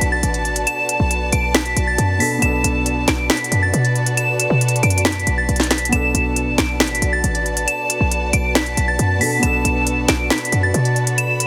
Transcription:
0.00 0.22 B1 loud
0.00 2.14 B2 medium
0.00 2.16 B3 medium
0.00 2.17 D4 medium
0.00 2.38 F#4 medium
0.00 2.18 A4 medium
0.00 2.38 B4 medium
0.00 2.38 D5 medium
0.00 5.89 A5 loud
0.00 0.10 B6 medium
0.00 closed hi-hat medium
0.12 0.64 A6 medium
0.23 0.65 A1 loud
0.23 closed hi-hat medium
0.34 closed hi-hat soft
0.45 closed hi-hat soft
0.56 closed hi-hat medium
0.67 1.29 E7 loud
0.67 closed hi-hat medium
0.89 closed hi-hat medium
1.00 1.31 B1 loud
1.11 closed hi-hat medium
1.32 1.75 B1 loud
1.32 1.50 D7 medium
1.32 closed hi-hat medium
1.54 1.85 B6 medium
1.54 finger snap medium
1.54 snare loud
1.54 closed hi-hat medium
1.65 closed hi-hat soft
1.76 1.97 B1 loud
1.76 closed hi-hat medium
1.87 2.18 A6 medium
1.98 2.19 F#2 loud
1.98 closed hi-hat medium
2.19 2.37 B2 soft
2.19 2.39 B3 soft
2.19 2.42 D4 soft
2.19 2.43 A4 medium
2.19 2.37 B6 medium
2.19 open hi-hat medium
2.39 2.63 B1 loud
2.39 5.87 B2 medium
2.39 5.88 B3 medium
2.39 5.89 F#4 medium
2.39 5.89 B4 medium
2.39 5.89 D5 medium
2.39 3.04 E7 loud
2.39 closed hi-hat medium
2.43 5.89 D4 medium
2.43 5.90 A4 medium
2.64 3.06 B1 loud
2.64 closed hi-hat medium
2.86 closed hi-hat medium
3.08 3.29 B1 loud
3.08 3.25 D7 medium
3.08 finger snap medium
3.08 snare loud
3.08 closed hi-hat medium
3.30 3.61 B6 medium
3.30 finger snap medium
3.30 snare loud
3.30 closed hi-hat soft
3.37 closed hi-hat medium
3.44 closed hi-hat medium
3.52 3.73 F#2 loud
3.52 closed hi-hat medium
3.63 4.14 A6 medium
3.74 4.47 B2 loud
3.74 closed hi-hat medium
3.85 closed hi-hat soft
3.96 closed hi-hat soft
4.06 closed hi-hat medium
4.17 4.79 E7 loud
4.17 closed hi-hat medium
4.40 closed hi-hat medium
4.50 4.82 B2 loud
4.61 closed hi-hat medium
4.68 closed hi-hat medium
4.76 closed hi-hat medium
4.83 5.25 F#2 loud
4.83 5.00 D7 medium
4.83 closed hi-hat medium
4.90 closed hi-hat medium
4.98 closed hi-hat medium
5.05 5.36 B6 medium
5.05 finger snap loud
5.05 snare loud
5.05 closed hi-hat medium
5.12 closed hi-hat medium
5.19 closed hi-hat soft
5.27 5.48 B1 loud
5.27 closed hi-hat medium
5.38 5.69 A6 medium
5.49 5.91 B1 loud
5.49 closed hi-hat soft
5.56 snare medium
5.56 closed hi-hat medium
5.63 closed hi-hat medium
5.71 5.88 B6 medium
5.71 finger snap medium
5.71 snare medium
5.71 closed hi-hat medium
5.71 open hi-hat medium
5.78 closed hi-hat medium
5.85 9.15 B2 medium
5.85 closed hi-hat medium
5.91 6.14 B1 loud
5.91 9.16 B3 medium
5.91 9.18 D4 medium
5.91 11.46 F#4 medium
5.91 11.46 B4 medium
5.91 9.39 D5 medium
5.91 11.14 A5 medium
5.91 6.54 E7 loud
5.91 closed hi-hat medium
5.96 9.19 A4 medium
6.14 6.49 B1 loud
6.14 closed hi-hat medium
6.36 closed hi-hat medium
6.47 6.58 A1 loud
6.58 6.82 B1 loud
6.58 6.75 D7 medium
6.58 finger snap medium
6.58 snare loud
6.58 closed hi-hat medium
6.80 7.01 A1 loud
6.80 7.11 B6 medium
6.80 finger snap loud
6.80 snare loud
6.80 closed hi-hat soft
6.87 closed hi-hat medium
6.95 closed hi-hat medium
7.02 7.23 B1 loud
7.02 closed hi-hat medium
7.13 7.64 A6 loud
7.24 7.66 A1 loud
7.24 closed hi-hat medium
7.35 closed hi-hat soft
7.46 closed hi-hat soft
7.57 closed hi-hat medium
7.67 8.29 E7 loud
7.67 closed hi-hat medium
7.90 closed hi-hat medium
8.01 8.32 B1 loud
8.11 closed hi-hat medium
8.33 8.75 B1 loud
8.33 8.50 D7 medium
8.33 closed hi-hat medium
8.55 8.86 B6 medium
8.55 finger snap loud
8.55 snare loud
8.55 closed hi-hat medium
8.66 closed hi-hat soft
8.77 8.98 B1 loud
8.77 closed hi-hat medium
8.88 9.19 A6 medium
8.99 9.20 F#2 loud
8.99 closed hi-hat medium
9.19 9.38 B2 soft
9.19 9.40 B3 soft
9.19 9.43 D4 soft
9.19 9.44 A4 medium
9.19 9.38 B6 medium
9.19 open hi-hat medium
9.39 9.64 B1 loud
9.39 11.46 B2 medium
9.39 11.46 B3 medium
9.39 11.46 D5 medium
9.39 10.05 E7 loud
9.39 closed hi-hat medium
9.44 11.46 D4 medium
9.44 11.46 A4 medium
9.65 10.07 B1 loud
9.65 closed hi-hat medium
9.87 closed hi-hat medium
10.08 10.30 B1 loud
10.08 10.26 D7 medium
10.08 finger snap medium
10.08 snare loud
10.08 closed hi-hat medium
10.30 10.61 B6 medium
10.30 finger snap loud
10.30 snare loud
10.30 closed hi-hat soft
10.38 closed hi-hat medium
10.45 closed hi-hat medium
10.52 10.73 F#2 loud
10.52 closed hi-hat medium
10.63 11.15 A6 medium
10.74 11.46 B2 loud
10.74 closed hi-hat medium
10.85 closed hi-hat soft
10.96 closed hi-hat soft
11.07 closed hi-hat medium
11.18 11.46 B5 loud
11.18 11.46 E7 loud
11.18 closed hi-hat medium
11.40 closed hi-hat medium

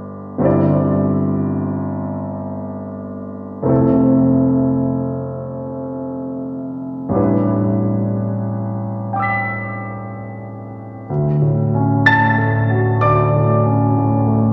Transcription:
0.00 0.37 G1 medium
0.00 0.38 G3 soft
0.00 0.38 B3 soft
0.00 0.40 E4 soft
0.00 0.40 D5 soft
0.38 3.62 G1 medium
0.38 3.63 G3 soft
0.38 3.64 C4 medium
0.43 3.65 E4 soft
0.43 3.66 D5 medium
3.63 7.10 F1 medium
3.63 7.11 A3 soft
3.63 7.11 C4 soft
3.68 7.12 E4 soft
3.68 7.13 A4 soft
7.09 11.00 A1 soft
7.09 11.01 G3 soft
7.09 11.02 D4 soft
7.14 11.03 E4 soft
7.14 11.04 B4 soft
9.13 11.05 G5 soft
9.13 11.06 D6 soft
9.19 11.08 E6 soft
9.19 11.09 B6 soft
11.10 12.97 D2 soft
11.42 11.94 A2 soft
11.74 12.26 C#4 soft
12.06 12.58 A2 soft
12.06 12.97 A5 medium
12.06 13.01 A6 medium
12.38 12.88 A3 soft
12.70 13.19 F#4 soft
13.01 14.52 D2 soft
13.01 14.52 D5 medium
13.01 14.52 D6 medium
13.35 13.84 A2 soft
13.65 14.15 C#4 soft
13.97 14.48 A2 soft
14.27 14.52 A3 soft

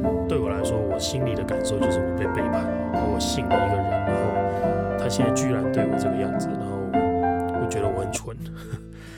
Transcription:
0.03 1.78 F2 soft
0.03 0.90 A4 soft
0.03 0.50 E5 medium
0.46 0.61 D5 medium
0.61 1.19 A3 soft
0.61 1.20 D4 soft
0.61 1.20 F4 soft
0.61 0.90 C5 medium
0.91 1.23 E5 medium
1.21 1.79 A3 soft
1.21 1.79 D4 soft
1.21 1.80 F4 soft
1.21 1.49 D5 medium
1.51 1.80 C5 medium
1.80 3.46 F2 medium
1.80 2.64 F4 soft
1.80 2.27 C5 medium
2.25 2.38 A#4 medium
2.39 2.92 F3 soft
2.39 2.93 A#3 soft
2.39 2.93 D4 soft
2.39 2.53 D5 medium
2.53 2.68 E5 medium
2.68 2.93 D5 medium
2.94 3.49 F3 soft
2.94 3.49 A#3 soft
2.94 3.49 D4 soft
2.94 3.33 F5 medium
3.51 5.16 G2 medium
3.51 4.33 B4 medium
3.51 3.90 F5 medium
3.91 4.05 E5 medium
4.07 4.62 G3 soft
4.07 4.62 B3 soft
4.07 4.62 F4 soft
4.07 4.36 D5 medium
4.35 4.64 F5 medium
4.63 5.19 G3 soft
4.63 5.19 B3 soft
4.63 5.19 F4 soft
4.63 4.89 E5 medium
4.90 5.18 D5 medium
5.19 6.90 C3 medium
5.19 6.03 G4 medium
5.19 5.60 D5 medium
5.64 5.77 C5 medium
5.77 6.33 G3 soft
5.77 6.33 C4 soft
5.77 6.34 E4 soft
5.77 5.91 E5 medium
5.93 6.06 F5 medium
6.05 6.27 E5 medium
6.26 6.34 F5 soft
6.33 6.92 G3 soft
6.33 6.92 C4 soft
6.33 6.93 E4 soft
6.33 6.95 E5 soft
6.94 8.18 F2 soft
6.94 7.81 A4 medium
6.94 7.25 F5 medium
7.23 7.55 G5 medium
7.54 8.12 A3 soft
7.54 8.13 C4 soft
7.54 8.13 F4 soft
7.54 7.85 F5 medium
7.84 8.15 E5 medium
8.14 8.18 A3 soft
8.14 8.18 C4 soft
8.14 8.18 F4 soft
8.14 8.18 D5 medium

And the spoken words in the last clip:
对我来说，我心里的感受就是我被背叛了，而我信了一个人，然后他现在居然对我这个样子，然后我觉得我很蠢。